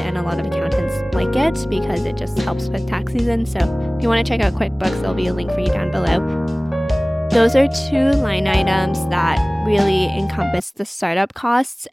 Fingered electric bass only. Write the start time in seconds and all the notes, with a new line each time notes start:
Already playing: D#2
0.72 G1
1.13 G#1
1.96 G#1
2.37 C2
3.19 C2
3.60 C#2
4.43 C#2
4.84 A#1
5.66 D2
6.07 D#2
6.90 D#2
8.13 D2
8.54 D#2
9.37 D#2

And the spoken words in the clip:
And a lot of accountants like it because it just helps with tax season. So if you want to check out QuickBooks, there'll be a link for you down below. Those are two line items that really encompass the startup costs.